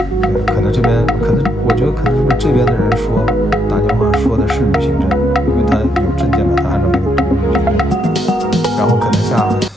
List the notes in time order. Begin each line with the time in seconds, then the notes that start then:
0.11 G#1 G#3 D#4 F#4 A#4 B4
0.23 G#3, low woodblock
0.35 B4
0.48 F#4, low woodblock
0.60 G#3
0.84 G#3 G#4, low woodblock
1.08 G#3, low woodblock
1.21 A#3 A#4
1.33 G#3
1.45 G#3, low woodblock
1.57 F#4
1.70 G#3, low woodblock
1.82 B4
2.06 G#3 G#4, low woodblock
2.30 G#3, low woodblock
2.43 G#4
2.55 G#3
2.67 A#3, low woodblock
2.79 G#3 A#4
2.92 G#3, low woodblock
3.16 G#3 B4
3.28 B4, low woodblock
3.52 G#3 G#4, low woodblock
3.77 G#3
3.89 low woodblock
4.01 C#2 C#4 F4 G#4
4.14 D#4, low woodblock
4.26 C#4
4.38 C#4 G#4
4.50 low woodblock
4.62 C#4
4.74 A#4 F5, low woodblock
4.99 C#4
5.11 B4, low woodblock
5.23 C#4
5.36 low woodblock
5.47 C#4 G#4
5.60 D#4
5.72 C#4, low woodblock
5.84 C#4
5.96 F4, low woodblock
6.09 C#4
6.20 F5
6.33 F4, low woodblock
6.45 C#4
6.57 low woodblock
6.69 C#4 F4
6.94 C#4, swell, low woodblock
7.06 D#4 G#4
7.18 C#4, low woodblock
7.31 C#4
7.42 A#4
7.55 C#4, low woodblock
7.67 F5
7.79 low woodblock
7.91 G#2 G#3 B3 F#4 A#4 F#5, riser, shaker
8.04 A#3, mid tom, shaker
8.16 G#3, open hi-hat, shaker
8.28 G#3 F#4 F#5, shaker
8.40 shaker
8.53 G#3, open hi-hat, mid tom, shaker
8.64 G#4 B4 G#5, open hi-hat, shaker
8.77 shaker
8.89 G#3, shaker
9.01 A#4 A#5, shaker
9.13 G#3, open hi-hat, mid tom, shaker
9.26 shaker
9.37 G#3 F#4 F#5, shaker
9.50 A#3, shaker
9.62 G#3, open hi-hat, shaker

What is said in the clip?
对，可能这边可能我觉得可能是不是这边的人说打电话说的是旅行证，因为他有证件嘛，他按照那个读旅行证。然后可能下